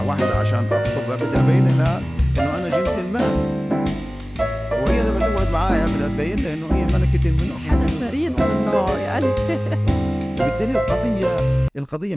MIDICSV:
0, 0, Header, 1, 4, 480
1, 0, Start_track
1, 0, Key_signature, -1, "major"
1, 0, Tempo, 502092
1, 330, Time_signature, 4, 2, 24, 8
1, 11169, End_track
2, 0, Start_track
2, 0, Title_t, "Upright piano"
2, 0, Program_c, 0, 0
2, 0, Note_on_c, 0, 72, 67
2, 0, Note_on_c, 0, 74, 78
2, 0, Note_on_c, 0, 77, 70
2, 142, Note_off_c, 0, 72, 0
2, 142, Note_off_c, 0, 77, 0
2, 185, Note_off_c, 0, 74, 0
2, 190, Note_on_c, 0, 66, 69
2, 192, Note_on_c, 0, 75, 98
2, 193, Note_on_c, 0, 72, 64
2, 662, Note_off_c, 0, 66, 0
2, 675, Note_off_c, 0, 75, 0
2, 676, Note_on_c, 0, 66, 67
2, 682, Note_on_c, 0, 70, 70
2, 682, Note_on_c, 0, 74, 102
2, 1103, Note_off_c, 0, 72, 0
2, 1113, Note_off_c, 0, 74, 0
2, 1140, Note_off_c, 0, 70, 0
2, 1152, Note_on_c, 0, 64, 53
2, 1153, Note_on_c, 0, 62, 56
2, 1154, Note_on_c, 0, 70, 87
2, 1264, Note_off_c, 0, 66, 0
2, 1279, Note_off_c, 0, 64, 0
2, 1284, Note_on_c, 0, 50, 62
2, 1286, Note_on_c, 0, 55, 57
2, 1287, Note_on_c, 0, 60, 61
2, 1293, Note_on_c, 0, 64, 66
2, 1575, Note_off_c, 0, 50, 0
2, 1576, Note_off_c, 0, 55, 0
2, 1576, Note_off_c, 0, 60, 0
2, 1580, Note_off_c, 0, 64, 0
2, 2063, Note_off_c, 0, 62, 0
2, 2063, Note_off_c, 0, 70, 0
2, 2275, Note_on_c, 0, 74, 75
2, 2286, Note_on_c, 0, 77, 100
2, 2560, Note_off_c, 0, 74, 0
2, 2567, Note_off_c, 0, 77, 0
2, 2600, Note_on_c, 0, 76, 94
2, 2601, Note_on_c, 0, 72, 73
2, 2735, Note_off_c, 0, 72, 0
2, 2740, Note_on_c, 0, 74, 85
2, 2748, Note_on_c, 0, 69, 64
2, 2749, Note_off_c, 0, 76, 0
2, 2811, Note_off_c, 0, 74, 0
2, 2818, Note_off_c, 0, 69, 0
2, 3058, Note_on_c, 0, 50, 61
2, 3060, Note_on_c, 0, 60, 50
2, 3061, Note_on_c, 0, 72, 76
2, 3062, Note_on_c, 0, 55, 52
2, 3063, Note_on_c, 0, 64, 62
2, 3068, Note_on_c, 0, 69, 57
2, 3501, Note_off_c, 0, 50, 0
2, 3502, Note_off_c, 0, 60, 0
2, 3503, Note_off_c, 0, 55, 0
2, 3504, Note_off_c, 0, 64, 0
2, 3542, Note_on_c, 0, 50, 71
2, 3543, Note_on_c, 0, 55, 63
2, 3543, Note_on_c, 0, 64, 75
2, 3548, Note_on_c, 0, 60, 65
2, 3679, Note_off_c, 0, 50, 0
2, 3680, Note_off_c, 0, 55, 0
2, 3680, Note_off_c, 0, 64, 0
2, 3682, Note_off_c, 0, 60, 0
2, 3976, Note_off_c, 0, 72, 0
2, 3980, Note_off_c, 0, 69, 0
2, 4195, Note_on_c, 0, 76, 95
2, 4203, Note_on_c, 0, 73, 78
2, 4480, Note_off_c, 0, 76, 0
2, 4485, Note_off_c, 0, 73, 0
2, 4504, Note_on_c, 0, 74, 90
2, 4513, Note_on_c, 0, 70, 69
2, 4642, Note_on_c, 0, 55, 55
2, 4645, Note_off_c, 0, 74, 0
2, 4648, Note_on_c, 0, 58, 47
2, 4649, Note_on_c, 0, 61, 50
2, 4650, Note_off_c, 0, 70, 0
2, 4650, Note_on_c, 0, 64, 62
2, 4664, Note_on_c, 0, 73, 85
2, 4676, Note_on_c, 0, 69, 64
2, 4933, Note_off_c, 0, 55, 0
2, 4936, Note_off_c, 0, 58, 0
2, 4936, Note_off_c, 0, 61, 0
2, 4937, Note_off_c, 0, 64, 0
2, 4954, Note_off_c, 0, 73, 0
2, 4961, Note_off_c, 0, 69, 0
2, 4978, Note_on_c, 0, 76, 102
2, 4989, Note_on_c, 0, 73, 70
2, 5441, Note_on_c, 0, 55, 66
2, 5442, Note_on_c, 0, 58, 60
2, 5447, Note_on_c, 0, 61, 62
2, 5451, Note_on_c, 0, 64, 78
2, 5894, Note_off_c, 0, 76, 0
2, 5900, Note_off_c, 0, 73, 0
2, 6052, Note_off_c, 0, 55, 0
2, 6053, Note_off_c, 0, 58, 0
2, 6055, Note_off_c, 0, 61, 0
2, 6057, Note_off_c, 0, 64, 0
2, 6401, Note_on_c, 0, 50, 60
2, 6406, Note_on_c, 0, 55, 55
2, 6411, Note_on_c, 0, 64, 65
2, 6413, Note_on_c, 0, 60, 54
2, 6548, Note_off_c, 0, 50, 0
2, 6550, Note_off_c, 0, 55, 0
2, 6553, Note_off_c, 0, 64, 0
2, 6554, Note_off_c, 0, 60, 0
2, 7372, Note_on_c, 0, 50, 64
2, 7377, Note_on_c, 0, 60, 60
2, 7380, Note_on_c, 0, 55, 58
2, 7381, Note_on_c, 0, 64, 70
2, 7513, Note_off_c, 0, 50, 0
2, 7516, Note_off_c, 0, 60, 0
2, 7517, Note_off_c, 0, 55, 0
2, 7517, Note_off_c, 0, 64, 0
2, 7999, Note_on_c, 0, 50, 61
2, 8008, Note_on_c, 0, 55, 57
2, 8008, Note_on_c, 0, 60, 56
2, 8012, Note_on_c, 0, 64, 64
2, 8029, Note_on_c, 0, 76, 98
2, 8036, Note_on_c, 0, 72, 78
2, 8291, Note_off_c, 0, 50, 0
2, 8295, Note_off_c, 0, 55, 0
2, 8295, Note_off_c, 0, 60, 0
2, 8297, Note_off_c, 0, 64, 0
2, 8316, Note_off_c, 0, 76, 0
2, 8320, Note_off_c, 0, 72, 0
2, 8342, Note_on_c, 0, 72, 88
2, 8345, Note_on_c, 0, 68, 68
2, 8390, Note_off_c, 0, 72, 0
2, 8393, Note_off_c, 0, 68, 0
2, 8488, Note_on_c, 0, 74, 82
2, 8501, Note_on_c, 0, 68, 62
2, 8792, Note_off_c, 0, 68, 0
2, 8816, Note_on_c, 0, 72, 85
2, 8817, Note_off_c, 0, 74, 0
2, 8834, Note_on_c, 0, 68, 57
2, 9413, Note_off_c, 0, 72, 0
2, 9421, Note_off_c, 0, 68, 0
2, 9430, Note_on_c, 0, 50, 57
2, 9433, Note_on_c, 0, 55, 51
2, 9441, Note_on_c, 0, 60, 54
2, 9443, Note_on_c, 0, 64, 57
2, 9918, Note_off_c, 0, 50, 0
2, 9920, Note_off_c, 0, 55, 0
2, 9924, Note_off_c, 0, 60, 0
2, 9924, Note_off_c, 0, 64, 0
2, 9933, Note_on_c, 0, 72, 74
2, 9942, Note_on_c, 0, 77, 99
2, 10228, Note_off_c, 0, 72, 0
2, 10264, Note_off_c, 0, 77, 0
2, 10267, Note_on_c, 0, 72, 76
2, 10276, Note_on_c, 0, 76, 94
2, 10406, Note_off_c, 0, 72, 0
2, 10411, Note_off_c, 0, 76, 0
2, 10418, Note_on_c, 0, 74, 83
2, 10431, Note_on_c, 0, 69, 60
2, 10717, Note_off_c, 0, 69, 0
2, 10733, Note_on_c, 0, 72, 88
2, 10742, Note_off_c, 0, 74, 0
2, 10745, Note_on_c, 0, 69, 53
2, 11169, Note_off_c, 0, 69, 0
2, 11169, Note_off_c, 0, 72, 0
2, 11169, End_track
3, 0, Start_track
3, 0, Title_t, "Upright bass"
3, 0, Program_c, 1, 32
3, 0, Note_on_c, 1, 43, 93
3, 312, Note_off_c, 1, 43, 0
3, 318, Note_on_c, 1, 44, 82
3, 789, Note_off_c, 1, 44, 0
3, 808, Note_on_c, 1, 46, 97
3, 1274, Note_off_c, 1, 46, 0
3, 1290, Note_on_c, 1, 48, 87
3, 1755, Note_off_c, 1, 48, 0
3, 1774, Note_on_c, 1, 43, 83
3, 1922, Note_off_c, 1, 43, 0
3, 1922, Note_on_c, 1, 40, 54
3, 2071, Note_off_c, 1, 40, 0
3, 2077, Note_on_c, 1, 36, 61
3, 2231, Note_off_c, 1, 36, 0
3, 2246, Note_on_c, 1, 41, 70
3, 2713, Note_off_c, 1, 41, 0
3, 2726, Note_on_c, 1, 40, 86
3, 3193, Note_off_c, 1, 40, 0
3, 3200, Note_on_c, 1, 38, 79
3, 3670, Note_off_c, 1, 38, 0
3, 3684, Note_on_c, 1, 31, 75
3, 4151, Note_off_c, 1, 31, 0
3, 4164, Note_on_c, 1, 33, 70
3, 4631, Note_off_c, 1, 33, 0
3, 4644, Note_on_c, 1, 34, 85
3, 5111, Note_off_c, 1, 34, 0
3, 5128, Note_on_c, 1, 31, 80
3, 5593, Note_off_c, 1, 31, 0
3, 5606, Note_on_c, 1, 33, 81
3, 6072, Note_off_c, 1, 33, 0
3, 6089, Note_on_c, 1, 38, 73
3, 6553, Note_off_c, 1, 38, 0
3, 6576, Note_on_c, 1, 36, 93
3, 7037, Note_off_c, 1, 36, 0
3, 7052, Note_on_c, 1, 40, 88
3, 7515, Note_off_c, 1, 40, 0
3, 7529, Note_on_c, 1, 41, 81
3, 7993, Note_off_c, 1, 41, 0
3, 8002, Note_on_c, 1, 40, 76
3, 8469, Note_off_c, 1, 40, 0
3, 8478, Note_on_c, 1, 43, 81
3, 8947, Note_off_c, 1, 43, 0
3, 8956, Note_on_c, 1, 44, 84
3, 9426, Note_off_c, 1, 44, 0
3, 9439, Note_on_c, 1, 40, 79
3, 9908, Note_off_c, 1, 40, 0
3, 9912, Note_on_c, 1, 33, 74
3, 10385, Note_off_c, 1, 33, 0
3, 10398, Note_on_c, 1, 34, 84
3, 10868, Note_off_c, 1, 34, 0
3, 10877, Note_on_c, 1, 36, 85
3, 11169, Note_off_c, 1, 36, 0
3, 11169, End_track
4, 0, Start_track
4, 0, Title_t, "Drums"
4, 176, Note_on_c, 9, 38, 72
4, 176, Note_on_c, 9, 51, 62
4, 271, Note_off_c, 9, 38, 0
4, 271, Note_off_c, 9, 51, 0
4, 813, Note_on_c, 9, 36, 23
4, 814, Note_on_c, 9, 44, 52
4, 814, Note_on_c, 9, 51, 69
4, 909, Note_off_c, 9, 36, 0
4, 910, Note_off_c, 9, 44, 0
4, 910, Note_off_c, 9, 51, 0
4, 1133, Note_on_c, 9, 51, 43
4, 1229, Note_off_c, 9, 51, 0
4, 1294, Note_on_c, 9, 36, 22
4, 1299, Note_on_c, 9, 51, 60
4, 1389, Note_off_c, 9, 36, 0
4, 1394, Note_off_c, 9, 51, 0
4, 1610, Note_on_c, 9, 38, 47
4, 1706, Note_off_c, 9, 38, 0
4, 1773, Note_on_c, 9, 36, 19
4, 1774, Note_on_c, 9, 44, 59
4, 1774, Note_on_c, 9, 51, 67
4, 1869, Note_off_c, 9, 36, 0
4, 1869, Note_off_c, 9, 44, 0
4, 1869, Note_off_c, 9, 51, 0
4, 2092, Note_on_c, 9, 51, 43
4, 2093, Note_on_c, 9, 36, 54
4, 2188, Note_off_c, 9, 51, 0
4, 2189, Note_off_c, 9, 36, 0
4, 2249, Note_on_c, 9, 51, 55
4, 2251, Note_on_c, 9, 36, 20
4, 2345, Note_off_c, 9, 51, 0
4, 2346, Note_off_c, 9, 36, 0
4, 2408, Note_on_c, 9, 38, 27
4, 2503, Note_off_c, 9, 38, 0
4, 2567, Note_on_c, 9, 38, 35
4, 2662, Note_off_c, 9, 38, 0
4, 2726, Note_on_c, 9, 44, 50
4, 2726, Note_on_c, 9, 51, 60
4, 2730, Note_on_c, 9, 36, 22
4, 2822, Note_off_c, 9, 44, 0
4, 2822, Note_off_c, 9, 51, 0
4, 2826, Note_off_c, 9, 36, 0
4, 3048, Note_on_c, 9, 38, 71
4, 3048, Note_on_c, 9, 51, 59
4, 3143, Note_off_c, 9, 38, 0
4, 3143, Note_off_c, 9, 51, 0
4, 3692, Note_on_c, 9, 36, 21
4, 3693, Note_on_c, 9, 44, 58
4, 3693, Note_on_c, 9, 51, 58
4, 3787, Note_off_c, 9, 36, 0
4, 3788, Note_off_c, 9, 44, 0
4, 3788, Note_off_c, 9, 51, 0
4, 4013, Note_on_c, 9, 51, 40
4, 4109, Note_off_c, 9, 51, 0
4, 4165, Note_on_c, 9, 51, 55
4, 4169, Note_on_c, 9, 36, 27
4, 4261, Note_off_c, 9, 51, 0
4, 4265, Note_off_c, 9, 36, 0
4, 4650, Note_on_c, 9, 44, 51
4, 4650, Note_on_c, 9, 51, 59
4, 4652, Note_on_c, 9, 36, 19
4, 4746, Note_off_c, 9, 44, 0
4, 4746, Note_off_c, 9, 51, 0
4, 4747, Note_off_c, 9, 36, 0
4, 4972, Note_on_c, 9, 51, 39
4, 5068, Note_off_c, 9, 51, 0
4, 5132, Note_on_c, 9, 36, 22
4, 5135, Note_on_c, 9, 51, 56
4, 5228, Note_off_c, 9, 36, 0
4, 5231, Note_off_c, 9, 51, 0
4, 5611, Note_on_c, 9, 44, 55
4, 5611, Note_on_c, 9, 51, 58
4, 5612, Note_on_c, 9, 36, 21
4, 5706, Note_off_c, 9, 44, 0
4, 5706, Note_off_c, 9, 51, 0
4, 5708, Note_off_c, 9, 36, 0
4, 6093, Note_on_c, 9, 36, 21
4, 6095, Note_on_c, 9, 51, 62
4, 6189, Note_off_c, 9, 36, 0
4, 6191, Note_off_c, 9, 51, 0
4, 6415, Note_on_c, 9, 36, 38
4, 6510, Note_off_c, 9, 36, 0
4, 6576, Note_on_c, 9, 36, 23
4, 6586, Note_on_c, 9, 44, 51
4, 6586, Note_on_c, 9, 51, 62
4, 6671, Note_off_c, 9, 36, 0
4, 6682, Note_off_c, 9, 44, 0
4, 6682, Note_off_c, 9, 51, 0
4, 6902, Note_on_c, 9, 51, 38
4, 6997, Note_off_c, 9, 51, 0
4, 7055, Note_on_c, 9, 36, 21
4, 7062, Note_on_c, 9, 51, 61
4, 7150, Note_off_c, 9, 36, 0
4, 7158, Note_off_c, 9, 51, 0
4, 7372, Note_on_c, 9, 36, 60
4, 7468, Note_off_c, 9, 36, 0
4, 7531, Note_on_c, 9, 36, 23
4, 7531, Note_on_c, 9, 44, 48
4, 7531, Note_on_c, 9, 51, 62
4, 7626, Note_off_c, 9, 36, 0
4, 7627, Note_off_c, 9, 44, 0
4, 7627, Note_off_c, 9, 51, 0
4, 8006, Note_on_c, 9, 36, 22
4, 8010, Note_on_c, 9, 51, 54
4, 8101, Note_off_c, 9, 36, 0
4, 8106, Note_off_c, 9, 51, 0
4, 8481, Note_on_c, 9, 44, 56
4, 8481, Note_on_c, 9, 51, 63
4, 8483, Note_on_c, 9, 36, 22
4, 8576, Note_off_c, 9, 44, 0
4, 8576, Note_off_c, 9, 51, 0
4, 8578, Note_off_c, 9, 36, 0
4, 8803, Note_on_c, 9, 51, 40
4, 8899, Note_off_c, 9, 51, 0
4, 8955, Note_on_c, 9, 51, 59
4, 8960, Note_on_c, 9, 36, 21
4, 9051, Note_off_c, 9, 51, 0
4, 9056, Note_off_c, 9, 36, 0
4, 9440, Note_on_c, 9, 44, 53
4, 9440, Note_on_c, 9, 51, 64
4, 9442, Note_on_c, 9, 36, 19
4, 9536, Note_off_c, 9, 44, 0
4, 9536, Note_off_c, 9, 51, 0
4, 9538, Note_off_c, 9, 36, 0
4, 9760, Note_on_c, 9, 51, 39
4, 9856, Note_off_c, 9, 51, 0
4, 9915, Note_on_c, 9, 51, 55
4, 9919, Note_on_c, 9, 36, 18
4, 10011, Note_off_c, 9, 51, 0
4, 10015, Note_off_c, 9, 36, 0
4, 10398, Note_on_c, 9, 44, 54
4, 10398, Note_on_c, 9, 51, 56
4, 10401, Note_on_c, 9, 36, 21
4, 10493, Note_off_c, 9, 44, 0
4, 10493, Note_off_c, 9, 51, 0
4, 10496, Note_off_c, 9, 36, 0
4, 10722, Note_on_c, 9, 38, 32
4, 10722, Note_on_c, 9, 51, 36
4, 10817, Note_off_c, 9, 38, 0
4, 10817, Note_off_c, 9, 51, 0
4, 10879, Note_on_c, 9, 51, 56
4, 10884, Note_on_c, 9, 36, 22
4, 10975, Note_off_c, 9, 51, 0
4, 10979, Note_off_c, 9, 36, 0
4, 11169, End_track
0, 0, End_of_file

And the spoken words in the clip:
واحدة عشان أخطبها بدي ابين لها إنه أنا جنتلمان وهي لما تقعد معايا بدها تبين لها إنه هي ملكة الملوك. حدا ممكن فريد من نوعه يعني. وبالتالي القضية القضية